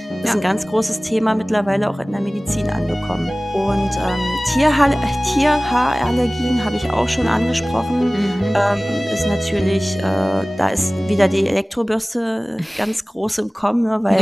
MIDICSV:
0, 0, Header, 1, 5, 480
1, 0, Start_track
1, 0, Key_signature, 5, "major"
1, 0, Tempo, 792602
1, 51, Time_signature, 6, 3, 24, 8
1, 6989, End_track
2, 0, Start_track
2, 0, Title_t, "Violin"
2, 0, Program_c, 0, 40
2, 0, Note_on_c, 0, 75, 81
2, 1015, Note_off_c, 0, 75, 0
2, 1268, Note_on_c, 0, 73, 67
2, 1489, Note_off_c, 0, 73, 0
2, 1508, Note_on_c, 0, 75, 93
2, 1747, Note_on_c, 0, 78, 83
2, 1756, Note_off_c, 0, 75, 0
2, 1992, Note_on_c, 0, 80, 93
2, 2001, Note_off_c, 0, 78, 0
2, 2477, Note_on_c, 0, 83, 104
2, 2486, Note_off_c, 0, 80, 0
2, 2712, Note_on_c, 0, 82, 101
2, 2721, Note_off_c, 0, 83, 0
2, 2946, Note_on_c, 0, 80, 103
2, 2955, Note_off_c, 0, 82, 0
2, 3669, Note_on_c, 0, 78, 96
2, 3678, Note_off_c, 0, 80, 0
2, 4141, Note_on_c, 0, 76, 103
2, 4150, Note_off_c, 0, 78, 0
2, 4620, Note_on_c, 0, 80, 89
2, 4629, Note_off_c, 0, 76, 0
2, 4858, Note_on_c, 0, 78, 95
2, 4867, Note_off_c, 0, 80, 0
2, 5093, Note_off_c, 0, 78, 0
2, 5099, Note_on_c, 0, 76, 104
2, 5819, Note_on_c, 0, 75, 94
2, 5828, Note_off_c, 0, 76, 0
2, 6533, Note_off_c, 0, 75, 0
2, 6539, Note_on_c, 0, 73, 92
2, 6989, Note_off_c, 0, 73, 0
2, 6989, End_track
3, 0, Start_track
3, 0, Title_t, "Upright piano"
3, 0, Program_c, 1, 0
3, 0, Control_c, 1, 64, 127
3, 0, Note_on_c, 1, 56, 44
3, 0, Note_on_c, 1, 61, 45
3, 59, Control_c, 1, 64, 0
3, 59, Note_on_c, 1, 42, 50
3, 64, Note_off_c, 1, 56, 0
3, 64, Note_off_c, 1, 61, 0
3, 163, Control_c, 1, 64, 127
3, 301, Note_on_c, 1, 51, 42
3, 535, Note_on_c, 1, 63, 42
3, 757, Note_off_c, 1, 42, 0
3, 765, Note_off_c, 1, 51, 0
3, 768, Note_off_c, 1, 63, 0
3, 777, Note_on_c, 1, 42, 53
3, 784, Control_c, 1, 64, 0
3, 879, Control_c, 1, 64, 127
3, 1016, Note_on_c, 1, 49, 40
3, 1260, Note_on_c, 1, 58, 42
3, 1480, Note_off_c, 1, 42, 0
3, 1486, Note_off_c, 1, 49, 0
3, 1495, Note_off_c, 1, 58, 0
3, 1498, Note_on_c, 1, 56, 61
3, 1510, Control_c, 1, 64, 0
3, 1613, Control_c, 1, 64, 127
3, 1739, Note_on_c, 1, 63, 52
3, 1981, Note_on_c, 1, 71, 52
3, 2209, Note_off_c, 1, 63, 0
3, 2218, Note_on_c, 1, 63, 54
3, 2450, Note_off_c, 1, 71, 0
3, 2459, Note_on_c, 1, 71, 50
3, 2690, Note_off_c, 1, 63, 0
3, 2699, Note_on_c, 1, 63, 55
3, 2918, Note_off_c, 1, 56, 0
3, 2925, Note_off_c, 1, 71, 0
3, 2933, Note_off_c, 1, 63, 0
3, 2941, Note_on_c, 1, 59, 66
3, 2951, Control_c, 1, 64, 0
3, 3068, Control_c, 1, 64, 127
3, 3185, Note_on_c, 1, 66, 59
3, 3420, Note_on_c, 1, 78, 58
3, 3650, Note_off_c, 1, 66, 0
3, 3659, Note_on_c, 1, 66, 54
3, 3897, Note_on_c, 1, 71, 57
3, 4125, Note_off_c, 1, 66, 0
3, 4134, Note_on_c, 1, 66, 57
3, 4347, Note_off_c, 1, 59, 0
3, 4348, Note_off_c, 1, 78, 0
3, 4359, Note_off_c, 1, 71, 0
3, 4365, Note_off_c, 1, 66, 0
3, 4371, Note_on_c, 1, 52, 70
3, 4381, Control_c, 1, 64, 0
3, 4495, Control_c, 1, 64, 127
3, 4607, Note_on_c, 1, 59, 54
3, 4848, Note_on_c, 1, 68, 62
3, 5096, Note_on_c, 1, 71, 60
3, 5324, Note_off_c, 1, 59, 0
3, 5333, Note_on_c, 1, 59, 53
3, 5566, Note_off_c, 1, 71, 0
3, 5575, Note_on_c, 1, 71, 60
3, 5781, Note_off_c, 1, 68, 0
3, 5782, Note_off_c, 1, 52, 0
3, 5795, Note_off_c, 1, 59, 0
3, 5804, Note_off_c, 1, 71, 0
3, 5809, Note_on_c, 1, 54, 65
3, 5814, Control_c, 1, 64, 0
3, 5918, Control_c, 1, 64, 127
3, 6055, Note_on_c, 1, 63, 49
3, 6282, Note_off_c, 1, 54, 0
3, 6292, Note_on_c, 1, 54, 56
3, 6517, Note_off_c, 1, 63, 0
3, 6522, Note_off_c, 1, 54, 0
3, 6531, Note_on_c, 1, 54, 60
3, 6534, Control_c, 1, 64, 0
3, 6635, Control_c, 1, 64, 127
3, 6769, Note_on_c, 1, 61, 49
3, 6989, Note_off_c, 1, 54, 0
3, 6989, Note_off_c, 1, 61, 0
3, 6989, End_track
4, 0, Start_track
4, 0, Title_t, "Steel-string acoustic guitar"
4, 0, Program_c, 2, 25
4, 0, Note_on_c, 2, 61, 35
4, 52, Note_on_c, 2, 42, 80
4, 59, Note_on_c, 2, 51, 80
4, 60, Note_on_c, 2, 54, 66
4, 61, Note_off_c, 2, 61, 0
4, 63, Note_on_c, 2, 59, 77
4, 66, Note_on_c, 2, 63, 80
4, 69, Note_on_c, 2, 66, 78
4, 287, Note_off_c, 2, 66, 0
4, 292, Note_off_c, 2, 42, 0
4, 294, Note_on_c, 2, 66, 42
4, 295, Note_off_c, 2, 51, 0
4, 296, Note_off_c, 2, 54, 0
4, 296, Note_off_c, 2, 63, 0
4, 298, Note_off_c, 2, 59, 0
4, 303, Note_on_c, 2, 63, 44
4, 310, Note_on_c, 2, 59, 37
4, 315, Note_on_c, 2, 54, 35
4, 526, Note_off_c, 2, 54, 0
4, 534, Note_off_c, 2, 59, 0
4, 534, Note_off_c, 2, 66, 0
4, 534, Note_on_c, 2, 54, 52
4, 538, Note_off_c, 2, 63, 0
4, 542, Note_on_c, 2, 59, 57
4, 547, Note_on_c, 2, 63, 55
4, 553, Note_on_c, 2, 66, 68
4, 769, Note_off_c, 2, 66, 0
4, 775, Note_off_c, 2, 54, 0
4, 777, Note_on_c, 2, 66, 59
4, 778, Note_off_c, 2, 63, 0
4, 779, Note_off_c, 2, 59, 0
4, 780, Note_on_c, 2, 61, 57
4, 785, Note_on_c, 2, 58, 57
4, 787, Note_on_c, 2, 54, 54
4, 790, Note_on_c, 2, 49, 46
4, 791, Note_on_c, 2, 42, 47
4, 1009, Note_off_c, 2, 54, 0
4, 1016, Note_on_c, 2, 54, 45
4, 1017, Note_off_c, 2, 66, 0
4, 1018, Note_off_c, 2, 58, 0
4, 1019, Note_off_c, 2, 61, 0
4, 1024, Note_off_c, 2, 49, 0
4, 1025, Note_off_c, 2, 42, 0
4, 1025, Note_on_c, 2, 58, 48
4, 1031, Note_on_c, 2, 61, 51
4, 1037, Note_on_c, 2, 66, 50
4, 1252, Note_off_c, 2, 66, 0
4, 1258, Note_off_c, 2, 54, 0
4, 1259, Note_off_c, 2, 61, 0
4, 1259, Note_on_c, 2, 66, 48
4, 1263, Note_off_c, 2, 58, 0
4, 1267, Note_on_c, 2, 61, 38
4, 1271, Note_on_c, 2, 58, 34
4, 1278, Note_on_c, 2, 54, 31
4, 1501, Note_off_c, 2, 66, 0
4, 1501, Note_on_c, 2, 44, 68
4, 1505, Note_off_c, 2, 61, 0
4, 1505, Note_on_c, 2, 51, 74
4, 1506, Note_off_c, 2, 54, 0
4, 1507, Note_off_c, 2, 58, 0
4, 1508, Note_on_c, 2, 56, 79
4, 1510, Note_on_c, 2, 59, 84
4, 1513, Note_on_c, 2, 63, 77
4, 1516, Note_on_c, 2, 68, 82
4, 1614, Note_off_c, 2, 68, 0
4, 1621, Note_on_c, 2, 68, 51
4, 1622, Note_off_c, 2, 44, 0
4, 1623, Note_off_c, 2, 63, 0
4, 1624, Note_off_c, 2, 51, 0
4, 1626, Note_off_c, 2, 56, 0
4, 1627, Note_off_c, 2, 59, 0
4, 1630, Note_on_c, 2, 63, 48
4, 1636, Note_on_c, 2, 59, 43
4, 1641, Note_on_c, 2, 56, 39
4, 1735, Note_off_c, 2, 56, 0
4, 1743, Note_off_c, 2, 68, 0
4, 1743, Note_on_c, 2, 56, 50
4, 1744, Note_off_c, 2, 59, 0
4, 1747, Note_off_c, 2, 63, 0
4, 1751, Note_on_c, 2, 59, 54
4, 1757, Note_on_c, 2, 63, 52
4, 1764, Note_on_c, 2, 68, 59
4, 1977, Note_off_c, 2, 56, 0
4, 1984, Note_on_c, 2, 56, 66
4, 1985, Note_off_c, 2, 59, 0
4, 1991, Note_off_c, 2, 63, 0
4, 1992, Note_on_c, 2, 59, 67
4, 1995, Note_off_c, 2, 68, 0
4, 1998, Note_on_c, 2, 63, 67
4, 2003, Note_on_c, 2, 68, 66
4, 2225, Note_off_c, 2, 56, 0
4, 2227, Note_on_c, 2, 44, 69
4, 2229, Note_off_c, 2, 59, 0
4, 2229, Note_on_c, 2, 51, 73
4, 2232, Note_off_c, 2, 63, 0
4, 2234, Note_off_c, 2, 68, 0
4, 2234, Note_on_c, 2, 56, 79
4, 2236, Note_on_c, 2, 59, 77
4, 2240, Note_on_c, 2, 63, 80
4, 2242, Note_on_c, 2, 68, 79
4, 2341, Note_off_c, 2, 68, 0
4, 2346, Note_off_c, 2, 44, 0
4, 2347, Note_off_c, 2, 51, 0
4, 2348, Note_on_c, 2, 68, 46
4, 2349, Note_off_c, 2, 56, 0
4, 2349, Note_off_c, 2, 63, 0
4, 2350, Note_off_c, 2, 59, 0
4, 2356, Note_on_c, 2, 63, 49
4, 2364, Note_on_c, 2, 59, 45
4, 2370, Note_on_c, 2, 56, 38
4, 2459, Note_off_c, 2, 56, 0
4, 2466, Note_off_c, 2, 68, 0
4, 2467, Note_off_c, 2, 59, 0
4, 2467, Note_on_c, 2, 56, 49
4, 2470, Note_off_c, 2, 63, 0
4, 2474, Note_on_c, 2, 59, 56
4, 2481, Note_on_c, 2, 63, 53
4, 2487, Note_on_c, 2, 68, 59
4, 2698, Note_off_c, 2, 56, 0
4, 2705, Note_off_c, 2, 59, 0
4, 2706, Note_on_c, 2, 56, 51
4, 2712, Note_off_c, 2, 63, 0
4, 2712, Note_on_c, 2, 59, 57
4, 2715, Note_off_c, 2, 68, 0
4, 2720, Note_on_c, 2, 63, 57
4, 2725, Note_on_c, 2, 68, 66
4, 2940, Note_on_c, 2, 47, 72
4, 2941, Note_off_c, 2, 59, 0
4, 2942, Note_off_c, 2, 56, 0
4, 2944, Note_on_c, 2, 54, 86
4, 2945, Note_off_c, 2, 63, 0
4, 2949, Note_on_c, 2, 59, 81
4, 2951, Note_off_c, 2, 68, 0
4, 2952, Note_on_c, 2, 63, 89
4, 2954, Note_on_c, 2, 66, 87
4, 3053, Note_off_c, 2, 66, 0
4, 3060, Note_on_c, 2, 66, 49
4, 3061, Note_off_c, 2, 47, 0
4, 3063, Note_off_c, 2, 54, 0
4, 3064, Note_off_c, 2, 63, 0
4, 3065, Note_off_c, 2, 59, 0
4, 3072, Note_on_c, 2, 63, 50
4, 3080, Note_on_c, 2, 59, 46
4, 3179, Note_on_c, 2, 54, 56
4, 3180, Note_off_c, 2, 66, 0
4, 3181, Note_off_c, 2, 59, 0
4, 3186, Note_off_c, 2, 63, 0
4, 3188, Note_on_c, 2, 59, 57
4, 3193, Note_on_c, 2, 63, 59
4, 3199, Note_on_c, 2, 66, 59
4, 3411, Note_off_c, 2, 54, 0
4, 3418, Note_on_c, 2, 54, 64
4, 3419, Note_off_c, 2, 59, 0
4, 3425, Note_off_c, 2, 63, 0
4, 3426, Note_on_c, 2, 59, 65
4, 3428, Note_off_c, 2, 66, 0
4, 3433, Note_on_c, 2, 63, 66
4, 3437, Note_on_c, 2, 66, 70
4, 3654, Note_off_c, 2, 54, 0
4, 3656, Note_on_c, 2, 47, 71
4, 3657, Note_off_c, 2, 59, 0
4, 3659, Note_off_c, 2, 63, 0
4, 3661, Note_on_c, 2, 54, 73
4, 3663, Note_off_c, 2, 66, 0
4, 3664, Note_on_c, 2, 59, 78
4, 3666, Note_on_c, 2, 63, 82
4, 3671, Note_on_c, 2, 66, 82
4, 3768, Note_off_c, 2, 66, 0
4, 3775, Note_off_c, 2, 47, 0
4, 3775, Note_on_c, 2, 66, 50
4, 3778, Note_off_c, 2, 54, 0
4, 3778, Note_off_c, 2, 63, 0
4, 3780, Note_off_c, 2, 59, 0
4, 3786, Note_on_c, 2, 63, 45
4, 3796, Note_on_c, 2, 59, 41
4, 3892, Note_off_c, 2, 59, 0
4, 3893, Note_on_c, 2, 54, 60
4, 3895, Note_off_c, 2, 66, 0
4, 3900, Note_off_c, 2, 63, 0
4, 3900, Note_on_c, 2, 59, 54
4, 3906, Note_on_c, 2, 63, 60
4, 3913, Note_on_c, 2, 66, 59
4, 4124, Note_off_c, 2, 54, 0
4, 4132, Note_on_c, 2, 54, 54
4, 4133, Note_off_c, 2, 59, 0
4, 4139, Note_off_c, 2, 63, 0
4, 4140, Note_on_c, 2, 59, 51
4, 4143, Note_off_c, 2, 66, 0
4, 4153, Note_on_c, 2, 66, 64
4, 4369, Note_off_c, 2, 54, 0
4, 4370, Note_off_c, 2, 59, 0
4, 4371, Note_on_c, 2, 52, 75
4, 4377, Note_on_c, 2, 59, 86
4, 4382, Note_off_c, 2, 66, 0
4, 4382, Note_on_c, 2, 64, 92
4, 4386, Note_on_c, 2, 68, 97
4, 4484, Note_off_c, 2, 68, 0
4, 4491, Note_off_c, 2, 52, 0
4, 4491, Note_on_c, 2, 68, 59
4, 4494, Note_off_c, 2, 59, 0
4, 4495, Note_off_c, 2, 64, 0
4, 4503, Note_on_c, 2, 64, 49
4, 4512, Note_on_c, 2, 59, 49
4, 4610, Note_on_c, 2, 52, 59
4, 4611, Note_off_c, 2, 59, 0
4, 4611, Note_off_c, 2, 68, 0
4, 4617, Note_off_c, 2, 64, 0
4, 4618, Note_on_c, 2, 59, 59
4, 4624, Note_on_c, 2, 64, 65
4, 4632, Note_on_c, 2, 68, 64
4, 4839, Note_off_c, 2, 52, 0
4, 4847, Note_on_c, 2, 52, 69
4, 4848, Note_off_c, 2, 59, 0
4, 4855, Note_off_c, 2, 64, 0
4, 4856, Note_on_c, 2, 59, 62
4, 4860, Note_off_c, 2, 68, 0
4, 4862, Note_on_c, 2, 64, 68
4, 4867, Note_on_c, 2, 68, 76
4, 5081, Note_off_c, 2, 52, 0
4, 5087, Note_off_c, 2, 59, 0
4, 5088, Note_on_c, 2, 52, 66
4, 5091, Note_off_c, 2, 64, 0
4, 5094, Note_on_c, 2, 59, 75
4, 5095, Note_off_c, 2, 68, 0
4, 5098, Note_on_c, 2, 64, 76
4, 5102, Note_on_c, 2, 68, 92
4, 5201, Note_off_c, 2, 68, 0
4, 5208, Note_off_c, 2, 52, 0
4, 5208, Note_on_c, 2, 68, 53
4, 5211, Note_off_c, 2, 59, 0
4, 5211, Note_off_c, 2, 64, 0
4, 5219, Note_on_c, 2, 64, 49
4, 5230, Note_on_c, 2, 59, 47
4, 5325, Note_on_c, 2, 52, 60
4, 5326, Note_off_c, 2, 59, 0
4, 5328, Note_off_c, 2, 68, 0
4, 5333, Note_off_c, 2, 64, 0
4, 5334, Note_on_c, 2, 59, 55
4, 5340, Note_on_c, 2, 64, 59
4, 5346, Note_on_c, 2, 68, 59
4, 5555, Note_off_c, 2, 52, 0
4, 5563, Note_on_c, 2, 52, 47
4, 5564, Note_off_c, 2, 59, 0
4, 5571, Note_off_c, 2, 64, 0
4, 5571, Note_on_c, 2, 59, 55
4, 5576, Note_off_c, 2, 68, 0
4, 5578, Note_on_c, 2, 64, 61
4, 5584, Note_on_c, 2, 68, 56
4, 5803, Note_off_c, 2, 52, 0
4, 5804, Note_off_c, 2, 59, 0
4, 5806, Note_on_c, 2, 54, 79
4, 5812, Note_off_c, 2, 64, 0
4, 5812, Note_on_c, 2, 59, 69
4, 5815, Note_off_c, 2, 68, 0
4, 5816, Note_on_c, 2, 63, 86
4, 5819, Note_on_c, 2, 66, 97
4, 5916, Note_off_c, 2, 66, 0
4, 5923, Note_on_c, 2, 66, 50
4, 5926, Note_off_c, 2, 54, 0
4, 5929, Note_off_c, 2, 59, 0
4, 5929, Note_off_c, 2, 63, 0
4, 5937, Note_on_c, 2, 63, 46
4, 5945, Note_on_c, 2, 59, 44
4, 6043, Note_on_c, 2, 54, 50
4, 6044, Note_off_c, 2, 59, 0
4, 6045, Note_off_c, 2, 66, 0
4, 6050, Note_off_c, 2, 63, 0
4, 6051, Note_on_c, 2, 59, 61
4, 6057, Note_on_c, 2, 63, 54
4, 6064, Note_on_c, 2, 66, 56
4, 6277, Note_off_c, 2, 54, 0
4, 6284, Note_on_c, 2, 54, 55
4, 6286, Note_off_c, 2, 59, 0
4, 6292, Note_off_c, 2, 63, 0
4, 6293, Note_on_c, 2, 59, 64
4, 6295, Note_off_c, 2, 66, 0
4, 6299, Note_on_c, 2, 63, 68
4, 6305, Note_on_c, 2, 66, 67
4, 6526, Note_off_c, 2, 54, 0
4, 6528, Note_on_c, 2, 42, 73
4, 6529, Note_on_c, 2, 49, 66
4, 6530, Note_off_c, 2, 59, 0
4, 6533, Note_off_c, 2, 63, 0
4, 6533, Note_off_c, 2, 66, 0
4, 6533, Note_on_c, 2, 54, 73
4, 6534, Note_on_c, 2, 58, 79
4, 6538, Note_on_c, 2, 61, 78
4, 6541, Note_on_c, 2, 66, 85
4, 6640, Note_off_c, 2, 66, 0
4, 6648, Note_off_c, 2, 42, 0
4, 6648, Note_off_c, 2, 49, 0
4, 6648, Note_off_c, 2, 61, 0
4, 6648, Note_on_c, 2, 66, 53
4, 6650, Note_off_c, 2, 54, 0
4, 6651, Note_off_c, 2, 58, 0
4, 6655, Note_on_c, 2, 61, 46
4, 6662, Note_on_c, 2, 58, 46
4, 6667, Note_on_c, 2, 54, 40
4, 6761, Note_off_c, 2, 54, 0
4, 6768, Note_off_c, 2, 66, 0
4, 6769, Note_off_c, 2, 58, 0
4, 6769, Note_on_c, 2, 54, 49
4, 6772, Note_off_c, 2, 61, 0
4, 6777, Note_on_c, 2, 58, 56
4, 6784, Note_on_c, 2, 61, 50
4, 6789, Note_on_c, 2, 66, 58
4, 6989, Note_off_c, 2, 54, 0
4, 6989, Note_off_c, 2, 58, 0
4, 6989, Note_off_c, 2, 61, 0
4, 6989, Note_off_c, 2, 66, 0
4, 6989, End_track
5, 0, Start_track
5, 0, Title_t, "Fingered electric bass"
5, 0, Program_c, 3, 33
5, 1498, Note_on_c, 3, 32, 101
5, 2199, Note_off_c, 3, 32, 0
5, 2227, Note_on_c, 3, 35, 80
5, 2681, Note_off_c, 3, 35, 0
5, 2704, Note_on_c, 3, 34, 79
5, 2929, Note_off_c, 3, 34, 0
5, 2945, Note_on_c, 3, 35, 96
5, 3634, Note_off_c, 3, 35, 0
5, 3653, Note_on_c, 3, 39, 94
5, 4107, Note_off_c, 3, 39, 0
5, 4131, Note_on_c, 3, 39, 94
5, 4357, Note_off_c, 3, 39, 0
5, 4370, Note_on_c, 3, 40, 102
5, 5063, Note_off_c, 3, 40, 0
5, 5091, Note_on_c, 3, 44, 86
5, 5544, Note_off_c, 3, 44, 0
5, 5566, Note_on_c, 3, 40, 81
5, 5792, Note_off_c, 3, 40, 0
5, 5805, Note_on_c, 3, 42, 92
5, 6502, Note_off_c, 3, 42, 0
5, 6524, Note_on_c, 3, 42, 97
5, 6983, Note_off_c, 3, 42, 0
5, 6989, End_track
0, 0, End_of_file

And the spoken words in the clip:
ist ja. ein ganz großes Thema mittlerweile auch in der Medizin angekommen. Und ähm, Tierha Tierhaarallergien habe ich auch schon angesprochen. Mhm. Ähm, ist natürlich, äh, da ist wieder die Elektrobürste ganz groß im Kommen, ne, weil